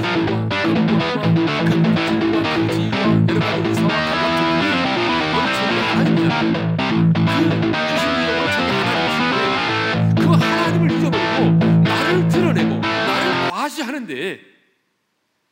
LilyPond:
\new Staff \with { instrumentName = "Distorted electric guitar" } { \clef bass \time 4/4 \key a \minor \tempo 4 = 124 <bes, f>16 <a, e>16 <a, e>8 <g d'>16 <a, e>16 <a, e>16 <a, e>16 <e b>16 r16 <a, e>16 <a, e>16 <d a>16 <a, e>16 <a, e>16 <a, e>16 | <a, e>16 <a, e>16 <a, e>16 <a, e>16 <dis bes>16 <a, e>16 <a, e>8 <c g>16 <a, e>8 <a, e>16 <a, e>16 <a, e>16 <a, e>16 <a, e>16 | <dis bes dis'>8 <e b e'>4 <g d'>16 <f c'>16 <c g>16 <bes, f>16 <e b>16 <dis bes>16 <e b>16 <c g c'>8 <bes, f>16 | <a, e>16 <a, e>16 <a, e>16 <a, e>16 <dis bes>16 <a, e>16 <a, e>8 <c g>16 <a, e>8 <a, e>16 <a, e>16 <a, e>16 <a, e>16 <a, e>16 |
<dis bes dis'>8 <e b e'>4 <g d'>16 <f c'>16 <c g>16 <bes, f>16 <e b>16 <dis bes>16 <e b>16 <c g c'>8 <bes, f>16 | <a, e a>8 <a, e>8 <a, e>8 <a, e a>8 <a, e>8 <a, e>8 <a, e a>8 <a, e>8 | <a, e>8 <a, e a>8 <a, e>8 <a, e>8 <a, e>8 <a, e a>8 <c g c'>8 <f, c f>8 | }